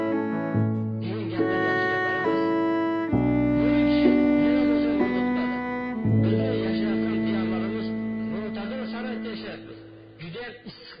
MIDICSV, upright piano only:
0, 0, Header, 1, 2, 480
1, 0, Start_track
1, 0, Key_signature, 3, "major"
1, 0, Tempo, 845070
1, 307, Time_signature, 3, 2, 24, 8
1, 1270, Tempo, 895522
1, 2230, Tempo, 966184
1, 2710, Tempo, 1047120
1, 5445, End_track
2, 0, Start_track
2, 0, Title_t, "Upright piano"
2, 0, Program_c, 0, 0
2, 0, Control_c, 0, 64, 127
2, 0, Note_on_c, 0, 45, 42
2, 0, Note_on_c, 0, 61, 29
2, 0, Note_on_c, 0, 64, 26
2, 0, Note_on_c, 0, 69, 30
2, 0, Note_on_c, 0, 73, 31
2, 286, Note_off_c, 0, 61, 0
2, 287, Note_off_c, 0, 64, 0
2, 287, Note_off_c, 0, 69, 0
2, 307, Note_off_c, 0, 45, 0
2, 307, Note_on_c, 0, 45, 36
2, 318, Control_c, 0, 64, 0
2, 319, Note_off_c, 0, 73, 0
2, 407, Control_c, 0, 64, 127
2, 769, Note_off_c, 0, 45, 0
2, 785, Note_on_c, 0, 61, 32
2, 788, Note_on_c, 0, 64, 33
2, 790, Note_on_c, 0, 69, 34
2, 1249, Note_off_c, 0, 61, 0
2, 1250, Note_off_c, 0, 64, 0
2, 1251, Note_off_c, 0, 69, 0
2, 1273, Note_on_c, 0, 61, 33
2, 1276, Note_on_c, 0, 64, 31
2, 1279, Note_on_c, 0, 69, 37
2, 1721, Note_off_c, 0, 61, 0
2, 1723, Note_off_c, 0, 64, 0
2, 1724, Note_off_c, 0, 69, 0
2, 1746, Note_on_c, 0, 35, 46
2, 1753, Control_c, 0, 64, 0
2, 1836, Control_c, 0, 64, 127
2, 2217, Note_off_c, 0, 35, 0
2, 2236, Note_on_c, 0, 59, 35
2, 2240, Note_on_c, 0, 66, 41
2, 2693, Note_off_c, 0, 59, 0
2, 2695, Note_off_c, 0, 66, 0
2, 2710, Note_on_c, 0, 59, 30
2, 2713, Note_on_c, 0, 66, 37
2, 3169, Note_off_c, 0, 59, 0
2, 3171, Note_off_c, 0, 66, 0
2, 3190, Note_on_c, 0, 33, 29
2, 3197, Control_c, 0, 64, 0
2, 3221, Note_on_c, 0, 45, 28
2, 3255, Note_on_c, 0, 61, 26
2, 3284, Note_on_c, 0, 64, 29
2, 3285, Control_c, 0, 64, 127
2, 3317, Note_on_c, 0, 69, 28
2, 3349, Note_on_c, 0, 76, 27
2, 4628, Note_off_c, 0, 33, 0
2, 4659, Note_off_c, 0, 45, 0
2, 4694, Note_off_c, 0, 61, 0
2, 4723, Note_off_c, 0, 64, 0
2, 4755, Note_off_c, 0, 69, 0
2, 4788, Note_off_c, 0, 76, 0
2, 5445, End_track
0, 0, End_of_file